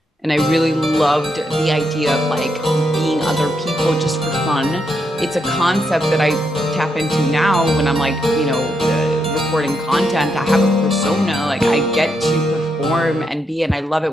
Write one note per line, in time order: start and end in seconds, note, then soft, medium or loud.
0.38 0.84 C3 medium
0.38 2.03 C4 soft
0.38 0.82 C5 medium
0.83 0.96 D5 medium
0.94 1.39 D3 medium
0.94 1.24 D#5 medium
1.24 1.47 G5 medium
1.51 1.96 D#3 medium
1.51 1.80 F5 medium
1.80 2.07 D#5 medium
2.06 2.52 D3 medium
2.06 3.73 B3 soft
2.06 2.32 D5 medium
2.37 2.65 C5 medium
2.64 3.09 D#3 medium
2.64 2.94 B4 medium
2.94 3.18 G4 medium
3.21 3.66 F3 medium
3.21 3.29 B4 medium
3.28 3.35 C5 medium
3.37 3.64 B4 medium
3.67 3.79 D5 medium
3.78 4.22 D#3 medium
3.78 5.41 C4 soft
3.78 4.14 D#5 medium
4.22 4.34 F5 medium
4.32 4.77 C3 medium
4.32 4.57 G5 medium
4.63 4.86 A#5 medium
4.88 5.33 D3 medium
4.88 5.17 G#5 medium
5.18 5.41 G5 medium
5.44 5.89 C3 medium
5.44 7.06 C4 soft
5.44 5.69 F5 medium
5.75 5.97 D#5 medium
6.01 6.45 D#3 medium
6.01 6.29 D5 medium
6.30 6.57 C5 medium
6.55 7.00 D3 medium
6.55 6.98 D#5 loud
7.00 7.12 G5 loud
7.10 7.55 D#3 medium
7.10 8.18 A#3 medium
7.10 7.47 D#5 loud
7.54 7.67 F5 loud
7.66 8.11 D#2 medium
7.66 7.95 G5 loud
7.96 8.23 A#5 loud
8.23 8.68 D3 medium
8.23 8.75 A#3 medium
8.23 8.52 G#5 loud
8.53 8.76 F5 loud
8.80 9.24 D#3 medium
8.80 9.87 A#3 medium
8.80 9.16 D#5 loud
9.24 9.37 F5 loud
9.37 9.81 D#4 medium
9.37 9.65 G5 loud
9.68 9.93 C6 loud
9.92 10.36 F3 medium
9.92 10.43 A#3 medium
9.92 10.16 A#5 loud
10.21 10.48 G#5 loud
10.47 10.92 G2 medium
10.47 10.99 A#3 medium
10.47 10.84 C5 loud
10.91 11.04 D5 medium
11.03 11.50 G#2 medium
11.03 11.57 C4 medium
11.03 11.29 D#5 medium
11.34 11.62 G5 medium
11.60 12.09 A#2 medium
11.60 12.17 A#3 soft
11.60 11.92 F5 medium
11.94 12.23 D5 medium
12.22 12.70 D#3 medium
12.22 13.29 A#3 soft
12.22 13.29 D#5 medium
12.83 13.29 C3 medium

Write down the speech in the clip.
And I really loved the idea of like being other people just for fun. It's a concept that I tap into now when I'm like, you know, uh, recording content. I have a persona, like I get to perform and be, and I love it